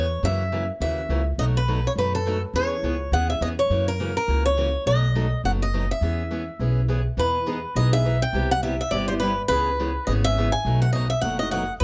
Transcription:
Already playing: upright bass E2, steel-string acoustic guitar C#5
0.23 upright bass F#2, steel-string acoustic guitar C#3 E3 A#3 C#4 F#4 E5
0.52 steel-string acoustic guitar C#3 E3 A#3 C#4 F#4
0.80 upright bass D#2, steel-string acoustic guitar C#3 E3 A#3 C#4 F#4 E5
1.09 upright bass C#2, steel-string acoustic guitar C#3 E3 A#3 C#4 F#4
1.38 upright bass B1, steel-string acoustic guitar B2 F#3 A3 D#4 F#4 D#5
1.57 steel-string acoustic guitar B4
1.68 steel-string acoustic guitar B2 F#3 A3 D#4 F#4
1.87 steel-string acoustic guitar C#5
1.96 upright bass F#2, steel-string acoustic guitar B2 F#3 A3 D#4 F#4 B4
2.15 steel-string acoustic guitar A4
2.26 steel-string acoustic guitar B2 F#3 A3 D#4 F#4
2.53 upright bass E2, steel-string acoustic guitar E3 B3 C#4 G#4 C#5
2.82 upright bass C#2, steel-string acoustic guitar E3 B3 C#4 G#4
3.12 upright bass D#2, steel-string acoustic guitar E3 B3 C#4 G#4 F#5
3.30 steel-string acoustic guitar E5
3.41 upright bass E2, steel-string acoustic guitar E3 B3 C#4 G#4 D#5
3.59 steel-string acoustic guitar C#5
3.70 upright bass F#2, steel-string acoustic guitar C#3 E3 A#3 C#4 F#4
3.88 steel-string acoustic guitar A#4
4.00 steel-string acoustic guitar C#3 E3 A#3 C#4 F#4
4.17 steel-string acoustic guitar A#4
4.28 upright bass C#2, steel-string acoustic guitar C#3 E3 A#3 C#4 F#4
4.46 steel-string acoustic guitar C#5
4.57 steel-string acoustic guitar C#3 E3 A#3 C#4 F#4
4.86 upright bass B1, steel-string acoustic guitar B2 F#3 A3 D#4 F#4 D#5
5.15 steel-string acoustic guitar B2 F#3 A3 D#4 F#4
5.44 upright bass F#1, steel-string acoustic guitar B2 F#3 A3 D#4 F#4 F#5
5.62 steel-string acoustic guitar D#5
5.74 steel-string acoustic guitar B2 F#3 A3 D#4 F#4
5.91 steel-string acoustic guitar E5
6.01 upright bass E2, steel-string acoustic guitar E3 B3 C#4 G#4
6.31 steel-string acoustic guitar E3 B3 C#4 G#4
6.59 upright bass B1, steel-string acoustic guitar E3 B3 C#4 G#4
6.88 steel-string acoustic guitar E3 B3 C#4 G#4
7.17 upright bass E2, steel-string acoustic guitar E3 B3 D#4 G#4 B4
7.46 steel-string acoustic guitar E3 B3 D#4 G#4
7.75 upright bass B1, steel-string acoustic guitar E3 B3 D#4 G#4 D#5
7.93 steel-string acoustic guitar B3 D#4 G#4 E5
8.05 steel-string acoustic guitar E3 B3 D#4 G#4
8.22 steel-string acoustic guitar G5
8.33 upright bass C2, steel-string acoustic guitar C3 G3 B3 E4 G4
8.51 steel-string acoustic guitar F#5
8.63 steel-string acoustic guitar C3 G3 B3 E4 G4 E5
8.81 steel-string acoustic guitar E5
8.91 upright bass G1, steel-string acoustic guitar C3 G3 B3 E4 G4 D5
9.08 steel-string acoustic guitar B3 E4 G4 C5
9.20 steel-string acoustic guitar C3 G3 B3 E4 G4 B4
9.48 upright bass C#2, steel-string acoustic guitar C#3 E3 B3 C#4 G#4 B4
9.80 steel-string acoustic guitar C#3 E3 B3 C#4 G#4
10.07 upright bass G#1, steel-string acoustic guitar C#3 E3 B3 C#4 G#4 D#5
10.24 steel-string acoustic guitar B3 C#4 G#4 E5
10.38 steel-string acoustic guitar C#3 E3 B3 C#4 G#4
10.52 steel-string acoustic guitar G#5
10.65 upright bass B1, steel-string acoustic guitar B2 F#3 A3 D#4 F#4
10.82 steel-string acoustic guitar F#5
10.93 steel-string acoustic guitar B2 F#3 A3 D#4 F#4 D#5
11.10 steel-string acoustic guitar E5
11.21 upright bass F#1, steel-string acoustic guitar B2 F#3 A3 D#4 F#4 F#5
11.39 steel-string acoustic guitar A3 D#4 F#4 D#5
11.51 steel-string acoustic guitar B2 F#3 A3 D#4 F#4 F#5
11.80 upright bass E2, steel-string acoustic guitar B4

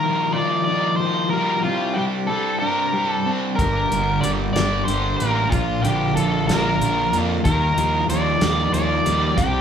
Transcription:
Already playing: overdriven electric guitar D#3, transistor combo organ G3 A#3 D#4 F4, lead electric guitar A#4
0.04 overdriven electric guitar F3
0.33 overdriven electric guitar F3, lead electric guitar D5
0.64 overdriven electric guitar D#4, lead electric guitar D5
0.96 lead electric guitar C5
1.00 overdriven electric guitar F3
1.30 overdriven electric guitar G3, lead electric guitar A#4
1.63 overdriven electric guitar C3, transistor combo organ C4 D4 G4, lead electric guitar F4
1.94 overdriven electric guitar G3, lead electric guitar G4
2.27 overdriven electric guitar G3, lead electric guitar A4
2.59 overdriven electric guitar D4, lead electric guitar A#4
2.94 overdriven electric guitar G3
3.08 lead electric guitar A4
3.26 overdriven electric guitar C4
3.56 fingered electric bass G1, overdriven electric guitar G2, transistor combo organ A#3 G4, lead electric guitar A#4, kick, closed hi-hat
3.92 fingered electric bass G1, overdriven electric guitar D3, closed hi-hat
4.21 fingered electric bass G1, overdriven electric guitar G3, lead electric guitar D5, closed hi-hat
4.53 fingered electric bass G1, overdriven electric guitar D4, lead electric guitar D5, snare, closed hi-hat
4.85 fingered electric bass G1, overdriven electric guitar G3, lead electric guitar C5, closed hi-hat
5.17 fingered electric bass A1, lead electric guitar A#4, closed hi-hat
5.21 overdriven electric guitar A#3
5.49 fingered electric bass A#1, overdriven electric guitar A#2, lead electric guitar F4, kick, closed hi-hat
5.54 transistor combo organ F3 F4
5.82 fingered electric bass A#1, overdriven electric guitar D3, lead electric guitar G4, closed hi-hat
6.16 fingered electric bass A#1, overdriven electric guitar F3, lead electric guitar A4, closed hi-hat
6.48 fingered electric bass A#1, overdriven electric guitar D4, lead electric guitar A#4, snare, closed hi-hat
6.81 fingered electric bass A#1, overdriven electric guitar F3, closed hi-hat
7.13 fingered electric bass F2, overdriven electric guitar A#3, closed hi-hat
7.44 fingered electric bass D#2, overdriven electric guitar D#3, transistor combo organ G3 D#4, lead electric guitar A#4, kick, closed hi-hat
7.77 fingered electric bass D#2, overdriven electric guitar F3, closed hi-hat
8.09 fingered electric bass D#2, overdriven electric guitar F3, lead electric guitar D5, closed hi-hat
8.41 fingered electric bass D#2, overdriven electric guitar D#4, snare, closed hi-hat
8.73 fingered electric bass D#2, overdriven electric guitar F3, lead electric guitar D5, closed hi-hat
9.06 fingered electric bass D#2, overdriven electric guitar G3, closed hi-hat
9.36 fingered electric bass C2, overdriven electric guitar C3, transistor combo organ G3 C4 D4 G4, lead electric guitar G4, kick, closed hi-hat

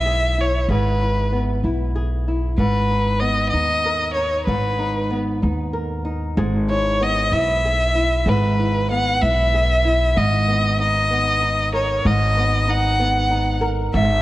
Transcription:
Already playing: upright bass B1, nylon-string guitar G#2 B3 E4, violin E5
0.06 nylon-string guitar G#4
0.38 nylon-string guitar E4, violin C#5
0.69 upright bass G#1, nylon-string guitar G#2 G#4, violin B4
1.01 nylon-string guitar E4
1.32 nylon-string guitar B3
1.64 upright bass B1, nylon-string guitar E4
1.96 nylon-string guitar G#4
2.28 nylon-string guitar E4
2.58 upright bass G#1, nylon-string guitar G#2, violin B4
2.90 nylon-string guitar D#4
3.20 nylon-string guitar B3, violin D#5
3.49 violin D#5
3.53 upright bass D#2, nylon-string guitar D#4
3.85 nylon-string guitar A#4
4.13 nylon-string guitar D#4, violin C#5
4.46 upright bass G#1, nylon-string guitar G#2, violin B4
4.79 nylon-string guitar D#4
5.10 nylon-string guitar B3
5.42 upright bass D#2, nylon-string guitar D#4
5.73 nylon-string guitar A#4
6.05 nylon-string guitar D#4
6.37 upright bass G#1, nylon-string guitar G#2 G#4
6.69 nylon-string guitar E4, violin C#5
7.01 nylon-string guitar B3, violin D#5
7.32 upright bass B1, nylon-string guitar E4, violin E5
7.65 nylon-string guitar G#4
7.95 nylon-string guitar E4
8.26 upright bass G#1, nylon-string guitar G#2 G#4, violin B4
8.60 nylon-string guitar E4
8.91 nylon-string guitar B3, violin F#5
9.22 upright bass B1, nylon-string guitar E4, violin E5
9.54 nylon-string guitar G#4
9.85 nylon-string guitar E4
10.16 upright bass G#1, nylon-string guitar G#2, violin D#5
10.48 nylon-string guitar B3
10.80 nylon-string guitar D#4, violin D#5
11.11 nylon-string guitar B3
11.41 nylon-string guitar D#4
11.73 nylon-string guitar A#4, violin C#5
12.05 upright bass G#1, nylon-string guitar G#2, violin D#5
12.37 nylon-string guitar B3
12.68 nylon-string guitar D#4, violin F#5
13.00 nylon-string guitar B3
13.31 nylon-string guitar D#4
13.61 nylon-string guitar A#4
13.94 upright bass G#1, nylon-string guitar G#2, violin E5

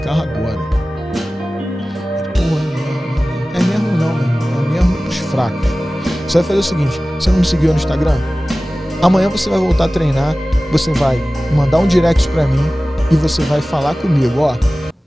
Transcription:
Already playing: fingered electric bass D#2, tonewheel organ C4 D#4 G4 A#4, upright piano D#4 G4 A#4 D5, clean electric guitar D#5
0.14 clean electric guitar C5
0.28 upright piano D#4 G4 A#4 D5
0.35 clean electric guitar D#5
0.56 clean electric guitar C5
0.70 upright piano D#4 G4 A#4 D5, kick, closed hi-hat
0.75 clean electric guitar G4
0.97 clean electric guitar F4
1.11 fingered electric bass G2, upright piano D#4 G4 A#4 D5, closed hi-hat
1.15 clean electric guitar G4, snare
1.40 clean electric guitar F4
1.52 upright piano D#4 G4 A#4 D5
1.60 clean electric guitar C4
1.79 clean electric guitar A#3
1.93 upright piano D#4 G4 A#4 D5, closed hi-hat
1.99 clean electric guitar G3
2.34 fingered electric bass C3, tonewheel organ D#3 A#3 D5, upright piano D#4 G4 A#4 D5, kick, crash
2.72 upright piano D#4 G4 A#4, tonewheel organ B4
2.76 tonewheel organ C5, upright piano D5, ride
3.17 upright piano D#4 G4 A#4 D5, tonewheel organ A#4, kick, ride
3.57 fingered electric bass A#2, upright piano D#4 G4 A#4 D5, tonewheel organ G4, snare, ride
3.98 upright piano D#4 G4 A#4 D5, tonewheel organ F4, ride
4.38 tonewheel organ C4, upright piano D#4 G4 A#4 D5, ride
4.79 fingered electric bass G2, upright piano D#4 G4 A#4 D5, kick, ride
5.20 upright piano D#4 G4 A#4 D5, ride
5.62 upright piano D#4 G4 A#4 D5, kick, ride
6.03 fingered electric bass D#2, upright piano D#4 G4 A#4 D5, snare, ride
6.42 upright piano D#4 G4 A#4 D5, ride
6.83 upright piano D#4 G4 A#4 D5, ride
7.25 fingered electric bass C2, tonewheel organ D#3 A#3 C4, upright piano D#4 G4 A#4 D5, kick, ride
7.66 upright piano D#4 G4 A#4 F5, tonewheel organ D#4, ride
8.06 upright piano D#4 G4 A#4 D5, kick, ride
8.10 tonewheel organ G4
8.48 fingered electric bass G1, upright piano D#4 G4 A#4 D5, tonewheel organ A#4, snare, ride
8.89 tonewheel organ D#3 A#3 D#4 C5, upright piano D#4 G4 A#4 D#5, ride
9.29 upright piano D#4 G4 A#4 D5, ride
9.70 fingered electric bass G#1, upright piano D#4 G4 A#4 D5, tonewheel organ D#5, kick, ride
10.12 upright piano D#4 G4 A#4 D5, tonewheel organ C5, ride
10.53 upright piano D#4 G4 A#4 D5, kick, ride
10.93 fingered electric bass A#1, upright piano D#4 G4 A#4 D5, snare, ride
11.34 upright piano D#4 G4 A#4 C5 G5, ride
11.75 upright piano D#4 G4 A#4 D5 F5, snare, ride
12.15 fingered electric bass C2, tonewheel organ A#3 C4 D#4, upright piano D#4 G4 A#4 D5, kick, ride
12.56 upright piano D#4 G4 A#4 D5, ride
12.97 upright piano D#4 G4 A#4 D5, kick, ride
13.38 fingered electric bass D2, upright piano D#4 G4 A#4 D5, snare, ride
13.79 tonewheel organ G3 A#3 D5, upright piano D#4 G4 A#4 D5, ride
14.19 upright piano D#4 G4 A#4 D5, ride
14.61 fingered electric bass D#2, upright piano D#4 G4 A#4 D5, kick, ride

